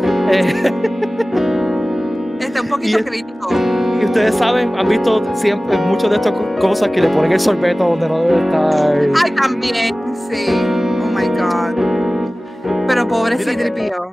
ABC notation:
X:1
M:4/4
L:1/16
Q:"Swing 16ths" 1/4=69
K:G#m
V:1 name="Upright piano"
z16 | z6 a2 g2 f2 [DBf] c [Fcd] [CA]- | [CA] z8 z3 [A,F] G2 [CA]- | [CA] z8 z3 [DB]2 c [Fd] |]
V:2 name="Upright piano"
[F,A,B,CG]6 [F,A,B,CD]8 z2 | [F,A,B,CF]3 [F,A,B,CFG]3 [F,A,B,CG]4 [F,A,B,CA]6 | [F,A,CEG]6 [F,A,CEF]8 z2 | [F,A,B,DA]3 [F,A,B,DA]3 [F,A,B,DG]2 z2 [F,B,DGA]6 |]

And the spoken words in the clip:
Eh, Este, un poquito Y crítico. Y ustedes saben, han visto siempre muchas de estas co- cosas que le ponen el sorbeto donde no debe estar. Ay, también, sí. Oh my God. Pero pobre C-3PO.